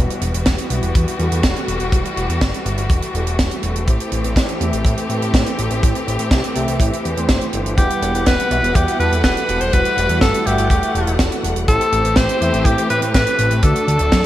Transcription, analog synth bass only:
0.22 0.32 E1 medium
0.34 0.44 E1 medium
0.47 0.57 E1 loud
0.70 0.81 B1 medium
0.83 0.93 E1 medium
0.95 1.06 E2 loud
1.19 1.30 E2 medium
1.31 1.42 E2 medium
1.43 1.54 E1 loud
1.68 1.79 E1 medium
1.80 1.91 E1 medium
1.92 2.03 E1 loud
2.17 2.27 E1 medium
2.29 2.40 E2 medium
2.41 2.52 G1 loud
2.66 2.76 G1 loud
2.78 2.88 G1 medium
2.90 3.00 E1 loud
3.14 3.25 E1 medium
3.27 3.37 E1 medium
3.39 3.49 E1 loud
3.63 3.74 E1 medium
3.75 3.86 E1 medium
3.88 3.98 A1 loud
4.12 4.23 A1 loud
4.24 4.35 A1 medium
4.36 4.47 A1 medium
4.61 4.71 E2 medium
4.73 4.84 A1 medium
4.85 4.95 A2 loud
5.09 5.20 A2 medium
5.22 5.32 A2 medium
5.34 5.44 A1 loud
5.58 5.69 A1 medium
5.70 5.81 A1 medium
5.83 5.93 A1 loud
6.07 6.18 A1 medium
6.19 6.30 A2 medium
6.31 6.42 C2 loud
6.56 6.66 C2 medium
6.68 6.79 C2 medium
6.80 6.91 A1 loud
7.05 7.15 E2 medium
7.17 7.27 E2 medium
7.29 7.40 G1 loud
7.53 7.64 G1 medium
7.66 7.76 G1 medium
7.78 7.88 E1 medium
8.02 8.13 E1 medium
8.14 8.25 E1 medium
8.27 8.37 E1 loud
8.51 8.62 B1 medium
8.63 8.74 E1 medium
8.75 8.86 E2 loud
8.99 9.10 E2 medium
9.12 9.23 E2 medium
9.24 9.35 E1 loud
9.48 9.59 E1 medium
9.61 9.71 E1 medium
9.74 9.84 E1 loud
9.97 10.08 E1 medium
10.09 10.20 E2 medium
10.21 10.32 G1 loud
10.46 10.57 G1 medium
10.58 10.69 G1 medium
10.70 10.81 E1 loud
10.95 11.05 E1 medium
11.07 11.18 E1 medium
11.19 11.30 E1 loud
11.44 11.54 E1 loud
11.56 11.66 E1 medium
11.68 11.79 A1 medium
11.92 12.03 A1 loud
12.05 12.15 A1 medium
12.17 12.27 A1 loud
12.41 12.52 E2 medium
12.53 12.64 A1 medium
12.65 12.76 A2 loud
12.90 13.01 A2 medium
13.02 13.13 A2 medium
13.14 13.25 A1 loud
13.39 13.49 A1 medium
13.51 13.62 A1 medium
13.63 13.74 D2 loud
13.87 13.98 D2 medium
14.00 14.10 D1 medium
14.12 14.23 F#2 loud

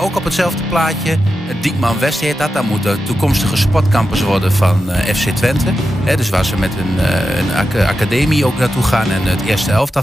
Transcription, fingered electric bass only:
3.31 3.50 C1 medium
3.51 3.90 C1 medium
3.93 4.12 C1 medium
4.13 4.32 F1 medium
4.34 4.72 C1 medium
4.95 5.33 C1 loud
5.35 5.55 C1 medium
5.56 5.75 D#1 medium
5.76 6.15 C1 medium
6.37 6.95 F1 medium
6.99 7.57 C1 medium
7.60 7.80 C1 medium
7.81 8.19 F1 medium
8.22 8.41 C1 medium
8.42 9.21 C2 medium
9.24 9.63 C1 medium
9.65 9.79 C1 medium

